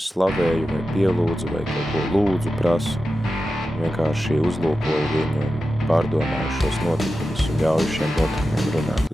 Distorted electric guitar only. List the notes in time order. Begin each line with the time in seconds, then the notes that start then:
0.27 D2 A2 D3
0.48 D2 A2
0.69 D2 A2
0.88 D2 A2
1.09 D2 A2
1.27 D2 A2
1.47 D2 A2
1.66 D2 A2 D3
1.85 D2 A2 D3
2.06 D2 A2
2.26 D2 A2
2.46 D2 A2
2.66 D2 A2
2.86 D2 A2
3.05 D2 A2
3.24 G2 D3 G3
3.43 D2 A2 D3
3.63 D2 A2
3.84 D2 A2
4.05 D2 A2
4.24 D2 A2
4.44 D2 A2
4.63 D2 A2
4.81 D2 A2 D3
5.01 D2 A2 D3
5.21 D2 A2
5.41 D2 A2
5.61 D2 A2
5.80 D2 A2
6.01 D2 A2
6.21 C3 G3 C4
6.40 C3 G3 C4
6.60 D2 A2 D3
6.81 D2 A2
7.00 D2 A2
7.20 D2 A2
7.40 D2 A2
7.59 D2 A2
7.79 D2 A2
7.99 D2 A2 D3
8.18 D2 A2 D3
8.38 D2 A2
8.57 D2 A2
8.78 D2 A2
8.97 D2 A2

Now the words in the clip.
slavēju, vai pielūdzu, vai kaut ko lūdzu, prasu. Vienkārši uzlūkoju viņu un pārdomāju šos notikumus un ļauju šiem notikumiem runāt